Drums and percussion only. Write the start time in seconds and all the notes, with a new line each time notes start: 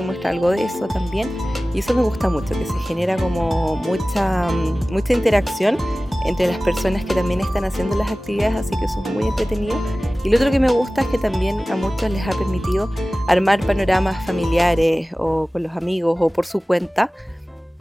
0.90 kick, closed hi-hat, shaker
1.06 closed hi-hat, shaker
1.23 closed hi-hat, shaker
1.39 shaker
1.55 snare, closed hi-hat, shaker
1.72 shaker
1.88 snare, closed hi-hat
2.04 shaker
2.20 kick, closed hi-hat, shaker
2.37 shaker
2.53 closed hi-hat
2.69 kick, shaker
2.86 snare, closed hi-hat, shaker
3.02 closed hi-hat, shaker
3.18 kick, closed hi-hat, shaker
3.35 shaker
3.51 kick, closed hi-hat, shaker
3.67 closed hi-hat, shaker
3.84 closed hi-hat, shaker
4.00 kick, shaker
4.16 snare, closed hi-hat, shaker
4.33 shaker
4.49 closed hi-hat
4.65 shaker
4.81 kick, closed hi-hat, shaker
4.98 shaker
5.14 snare, closed hi-hat
5.30 kick, shaker
5.46 snare, closed hi-hat, shaker
5.63 closed hi-hat, shaker
5.79 kick, closed hi-hat, shaker
5.96 shaker
6.12 kick, closed hi-hat, shaker
6.28 closed hi-hat, shaker
6.44 closed hi-hat, shaker
6.61 shaker
6.77 snare, closed hi-hat, shaker
6.93 shaker
7.10 snare, closed hi-hat
7.26 shaker
7.42 kick, closed hi-hat, shaker
7.58 shaker
7.75 closed hi-hat
7.91 kick, shaker
8.07 snare, closed hi-hat, shaker
8.24 closed hi-hat, shaker
8.40 kick, closed hi-hat, shaker
8.57 shaker
8.73 kick, closed hi-hat, shaker
8.89 closed hi-hat, shaker
9.05 closed hi-hat, high timbale, shaker
9.21 kick, shaker
9.38 snare, closed hi-hat, shaker
9.54 closed hi-hat, shaker
9.71 closed hi-hat
9.87 shaker
10.03 kick, closed hi-hat, high timbale, shaker
10.19 closed hi-hat, shaker
10.36 snare, closed hi-hat
10.52 kick, shaker
10.68 cross-stick, snare, closed hi-hat, shaker
10.85 closed hi-hat, shaker
11.01 kick, closed hi-hat, high timbale, shaker
11.18 shaker
11.34 kick, closed hi-hat, shaker
11.50 closed hi-hat, shaker
11.66 closed hi-hat, shaker
11.83 shaker
11.99 snare, closed hi-hat, shaker
12.15 shaker
12.32 snare, closed hi-hat
12.48 shaker
12.64 kick, closed hi-hat, shaker
12.80 shaker
12.97 closed hi-hat
13.13 kick, shaker
13.29 snare, closed hi-hat, shaker
13.45 closed hi-hat, shaker
13.62 kick, closed hi-hat, shaker
13.78 shaker
13.94 kick, closed hi-hat, shaker
14.11 closed hi-hat, shaker
14.27 closed hi-hat, shaker
14.43 kick, shaker
14.60 snare, closed hi-hat, shaker
14.76 shaker